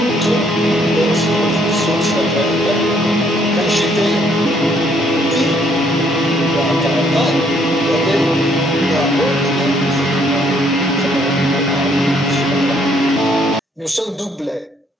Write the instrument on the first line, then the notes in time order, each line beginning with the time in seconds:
overdriven electric guitar
0.02 A3 B3
0.10 E3 G#3
0.17 E3 G#3
0.25 E3 G#3
0.33 E3 G#3
0.40 E3 G#3
0.48 E3 G#3
0.56 E3 G#3
0.63 E3 G#3
0.71 E3 G#3
0.79 E3 G#3
0.87 E3 G#3
0.94 E3 G#3
1.02 E3 G#3
1.10 E3 G#3
1.17 E3 G#3
1.26 E3 G#3
1.34 E3 G#3
1.42 E3 G#3
1.48 E3 G#3
1.56 E3 G#3
1.63 E3 G#3
1.73 E3 G#3
1.79 E3 G#3
1.87 E3 G#3
1.95 E3 G#3
2.03 E3 G#3
2.10 E3 G#3
2.17 E3 G#3
2.27 E3 G#3
2.35 E3 G#3
2.43 E3 G#3
2.51 E3 G#3
2.58 E3 G#3
2.66 E3 G#3
2.74 E3 G#3
2.81 E3 G#3
2.90 E3 G#3
2.97 E3 G#3
3.05 E3 G#3
3.13 E3 G#3
3.21 E3 G#3
3.28 E3 G#3
3.36 E3 G#3
3.44 E3 G#3
3.52 E3 G#3
3.59 E3 G#3
3.67 E3 G#3
3.75 E3 G#3
3.82 E3 G#3
3.90 E3 G#3
3.98 E3 G#3
4.05 E3 G#3
4.14 E3 G#3
4.22 E3 G#3
4.30 E3 G#3
4.38 E3 G#3
4.46 C#3 E3
4.54 C#3 E3
4.62 C#3 E3
4.69 C#3 E3
4.76 C#3 E3
4.84 C#3 E3
4.91 C#3 E3
5.00 C#3 E3
5.07 C#3 E3
5.16 C#3 E3
5.23 C#3 E3
5.31 C#3 E3
5.39 C#3 E3
5.46 C#3 E3
5.54 C#3 E3
5.62 C#3 E3
5.70 C#3 E3
5.77 C#3 E3
5.84 C#3 E3
5.93 C#3 E3
6.00 C#3 E3
6.07 C#3 E3
6.16 C#3 E3
6.24 C#3 E3
6.31 C#3 E3
6.38 C#3 E3
6.46 C#3 E3
6.55 C#3 E3
6.63 C#3 E3
6.71 C#3 E3
6.78 C#3 E3
6.86 C#3 E3
6.95 C#3 E3
7.02 C#3 E3
7.09 C#3 E3
7.17 C#3 E3
7.25 C#3 E3
7.32 C#3 E3
7.41 C#3 E3
7.48 C#3 E3
7.57 C#3 E3
7.64 C#3 E3
7.71 C#3 E3
7.80 C#3 E3
7.87 C#3 E3
7.95 C#3 E3
8.03 C#3 E3
8.10 C#3 E3
8.18 C#3 E3
8.26 C#3 E3
8.34 C#3 E3
8.42 C#3 E3
8.49 C#3 E3
8.59 C#3 E3
8.65 C#3 E3
8.73 C#3 E3
8.81 F#2 C#3
8.89 F#2 C#3
8.97 F#2 C#3
9.04 F#2 C#3
9.11 F#2 C#3
9.20 F#2 C#3
9.27 F#2 C#3
9.35 F#2 C#3
9.42 F#2 C#3
9.50 F#2 C#3
9.58 F#2 C#3
9.66 F#2 C#3
9.74 F#2 C#3
9.81 F#2 C#3
9.89 F#2 C#3
9.97 F#2 C#3
10.05 F#2 C#3
10.12 F#2 C#3
10.20 F#2 C#3
10.28 F#2 C#3
10.35 F#2 C#3
10.42 F#2 C#3
10.49 F#2 C#3
10.58 F#2 C#3
10.66 F#2 C#3
10.74 F#2 C#3
10.81 F#2 C#3
10.89 F#2 C#3
10.98 F#2 C#3
11.06 F#2 C#3
11.14 F#2 C#3
11.21 F#2 C#3
11.30 F#2 C#3
11.37 F#2 C#3
11.44 F#2 C#3
11.52 F#2 C#3
11.59 F#2 C#3
11.68 F#2 C#3
11.75 F#2 C#3
11.83 F#2 C#3
11.91 F#2 C#3
11.98 F#2 C#3
12.06 F#2 C#3
12.15 F#2 C#3
12.22 F#2 C#3
12.30 F#2 C#3
12.37 F#2 C#3
12.45 F#2 C#3
12.54 F#2 C#3
12.61 F#2 C#3
12.69 F#2 C#3
12.77 F#2 C#3
12.85 F#2 C#3
12.93 F#2 C#3
13.00 F#2 C#3
13.08 F#2 C#3
13.17 A3 C#4 E4 A4
13.53 A3 C#4 E4 A4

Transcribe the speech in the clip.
toutes les ressources, ressources naturelles du planète. Quand j'étais petit, il y a 40 ans, il y avait la moitié des êtres humains que nous avons maintenant sur la planète. Nous sommes doublés